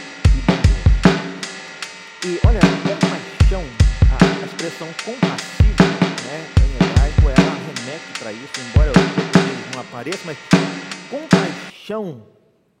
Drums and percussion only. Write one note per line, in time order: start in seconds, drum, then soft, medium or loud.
0.25 kick loud
0.25 ride medium
0.48 snare medium
0.64 kick loud
0.64 ride medium
0.86 kick medium
1.03 snare loud
1.03 ride medium
1.43 ride medium
1.82 ride medium
2.22 ride medium
2.44 kick loud
2.61 snare loud
2.61 ride medium
2.85 snare soft
3.01 snare medium
3.01 ride medium
3.40 kick loud
3.40 ride medium
3.80 kick loud
3.80 ride medium
4.02 kick loud
4.20 snare loud
4.20 ride medium
4.59 ride medium
4.99 ride medium
5.23 snare soft
5.38 ride medium
5.60 kick loud
5.78 snare loud
5.78 ride medium
6.02 snare medium
6.18 ride medium
6.57 kick loud
6.57 ride medium
6.81 snare medium
6.96 kick loud
6.96 ride medium
7.18 kick medium
7.36 snare loud
7.36 ride medium
7.76 ride medium
8.15 ride medium
8.54 ride medium
8.76 kick medium
8.94 snare loud
8.94 ride loud
9.18 snare soft
9.33 snare loud
9.33 ride medium
9.73 ride medium
10.12 ride medium
10.51 snare loud
10.51 ride medium
10.91 ride medium
11.31 snare loud
11.31 ride medium